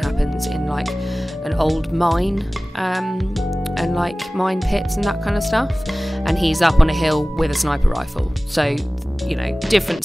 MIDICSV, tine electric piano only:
0, 0, Header, 1, 2, 480
1, 0, Start_track
1, 0, Tempo, 833333
1, 19, Time_signature, 4, 2, 24, 8
1, 5755, End_track
2, 0, Start_track
2, 0, Title_t, "Tine electric piano"
2, 0, Program_c, 0, 4
2, 0, Control_c, 0, 64, 127
2, 7, Note_on_c, 0, 47, 54
2, 14, Note_on_c, 0, 54, 51
2, 21, Note_on_c, 0, 59, 50
2, 27, Control_c, 0, 64, 0
2, 28, Note_on_c, 0, 62, 51
2, 34, Note_on_c, 0, 69, 62
2, 112, Control_c, 0, 64, 127
2, 1910, Note_off_c, 0, 47, 0
2, 1914, Note_off_c, 0, 54, 0
2, 1917, Note_off_c, 0, 59, 0
2, 1920, Note_off_c, 0, 62, 0
2, 1923, Note_off_c, 0, 69, 0
2, 1926, Note_on_c, 0, 54, 57
2, 1930, Note_on_c, 0, 61, 49
2, 1934, Note_on_c, 0, 64, 50
2, 1942, Note_on_c, 0, 68, 50
2, 1946, Control_c, 0, 64, 0
2, 1946, Note_on_c, 0, 69, 52
2, 1952, Note_on_c, 0, 71, 63
2, 2042, Control_c, 0, 64, 127
2, 3349, Note_off_c, 0, 54, 0
2, 3351, Note_off_c, 0, 61, 0
2, 3354, Note_off_c, 0, 64, 0
2, 3357, Note_off_c, 0, 68, 0
2, 3359, Note_off_c, 0, 69, 0
2, 3362, Note_off_c, 0, 71, 0
2, 3374, Note_on_c, 0, 48, 59
2, 3378, Note_on_c, 0, 55, 53
2, 3381, Note_on_c, 0, 63, 57
2, 3383, Note_on_c, 0, 70, 55
2, 3385, Control_c, 0, 64, 0
2, 3387, Note_on_c, 0, 74, 64
2, 3478, Control_c, 0, 64, 127
2, 3849, Note_on_c, 0, 47, 57
2, 3856, Note_off_c, 0, 48, 0
2, 3856, Note_on_c, 0, 54, 50
2, 3858, Note_off_c, 0, 55, 0
2, 3860, Note_off_c, 0, 63, 0
2, 3861, Note_off_c, 0, 70, 0
2, 3863, Note_off_c, 0, 74, 0
2, 3864, Note_on_c, 0, 61, 41
2, 3867, Control_c, 0, 64, 0
2, 3870, Note_on_c, 0, 69, 48
2, 3876, Note_on_c, 0, 73, 62
2, 3899, Note_on_c, 0, 62, 53
2, 3906, Note_off_c, 0, 61, 0
2, 3970, Control_c, 0, 64, 127
2, 5281, Note_off_c, 0, 69, 0
2, 5284, Note_off_c, 0, 73, 0
2, 5304, Note_on_c, 0, 73, 58
2, 5308, Note_on_c, 0, 64, 48
2, 5438, Note_off_c, 0, 73, 0
2, 5440, Note_off_c, 0, 64, 0
2, 5446, Note_on_c, 0, 76, 61
2, 5449, Note_on_c, 0, 68, 50
2, 5672, Note_off_c, 0, 76, 0
2, 5674, Note_off_c, 0, 68, 0
2, 5687, Note_on_c, 0, 74, 53
2, 5692, Note_on_c, 0, 66, 48
2, 5751, Note_off_c, 0, 47, 0
2, 5754, Note_off_c, 0, 54, 0
2, 5755, Note_off_c, 0, 62, 0
2, 5755, Note_off_c, 0, 66, 0
2, 5755, Note_off_c, 0, 74, 0
2, 5755, End_track
0, 0, End_of_file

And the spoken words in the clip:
happens in like an old mine. Um, and like mine pits and that kind of stuff. And he's up on a hill with a sniper rifle. So, you know, different,